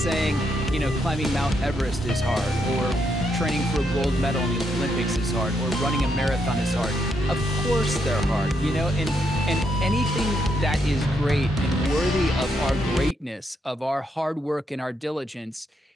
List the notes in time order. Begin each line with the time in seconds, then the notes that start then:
Already playing: C2 G2 C3 G3 E4 G4
0.11 C1 C2 G2 G3, snare, open hi-hat
0.40 C1 C2 G2 C3 E4
0.68 C1 C2 G2, kick, open hi-hat
0.96 C2 G2 C3
1.23 C1 C2 G2 G3, snare, open hi-hat
1.50 C1 C2 G2 E4, kick
1.80 C1 C2 G2 C3, kick, open hi-hat
2.08 C1 C2 G2 D#5
2.36 C1 C2 G2 G3 G5, snare, open hi-hat
2.64 A1 C2 G2 C3 E4
2.92 A#1 A#2 F3 A#3 F5, kick, open hi-hat
3.20 A#1 A#2 F3 G5
3.48 A#1 A#2 F3, snare, open hi-hat
3.76 A#1 A#2 F3 C5, kick
4.04 G1 A#2 F3 G4, kick, open hi-hat
4.32 A#1 A#2 F3 F4
4.60 A#1 A#2 F3, snare, open hi-hat
4.88 A#1 A#2 F3 A#3
5.15 A#1 A#2 F3, kick, open hi-hat
5.45 A#2 F3
5.71 A#1 A#2 F3 C6, snare, open hi-hat
6.00 A#1 A#2 F3, kick
6.05 A#5
6.18 G5
6.27 A#1 A#2 F3 F#5, kick, open hi-hat
6.45 F5
6.55 A#1 A#2 F3 C5
6.73 A#4
6.83 F#1 A#2 F3, snare, open hi-hat
6.87 G4
7.11 G1 G2 D3 G3 G4, kick
7.39 G1 G2 D3, open hi-hat
7.68 G1 G2 D3
7.82 snare
7.95 G1 G2 D3, snare, open hi-hat
8.23 G2 D3, kick
8.50 F2 G2 D3, kick, open hi-hat
8.79 G1 G2 D3
9.06 G1 G2 D3 A5, snare, open hi-hat
9.35 G1 G2 D3 G3
9.49 snare
9.62 G1 G2 D3 B5, kick, open hi-hat
9.90 G2 D3
10.05 snare
10.18 G1 G2 D3, snare, open hi-hat
10.46 G1 G2 D3, kick
10.74 G1 G2 D3, kick, snare
11.01 G1 G2 D3, high tom
11.29 G1 G2 D3, mid tom
11.43 mid tom
11.57 B1 G2 D3 G3, floor tom
11.72 floor tom
11.85 C1 C2 G2 C3 G3 D4 E4 D5, kick, crash
12.14 C1
12.27 E3 E4
12.40 C1 C2 G2 C3 G3 E4 G4, snare, open hi-hat
12.55 C3 G3 E4
12.69 B1, muted distorted electric guitar stroke, kick
12.84 C3 F3 G3 E4 F4
12.97 A#1 A#2 F3 A#3 D4 F4 A#4, kick, open hi-hat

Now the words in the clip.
saying, you know, climbing Mount Everest is hard, or training for a gold medal in the Olympics is hard, or running a marathon is hard. Of course they're hard, you know, and and anything that is great and worthy of our greatness, of our hard work and our diligence